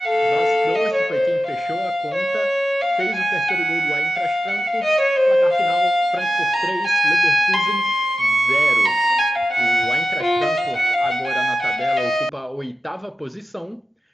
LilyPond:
\new Staff \with { instrumentName = "Violin" } { \time 3/4 \key f \phrygian \tempo 4 = 89 <a' f''>4 ees''16 des''16 c''8 f''4 | des''4 f''16 ges''16 aes''8 ges''4 | f''8 ges''16 f''16 ees''16 des''16 c''8 f''4 | \key ges \lydian aes''8 bes''8 aes''4 c'''4 |
des'''4 bes''8 aes''16 f''16 ges''4 | f'16 ees''16 f''16 ges''16 f''16 ges''16 aes''8 ges''16 f''16 ees''8 | }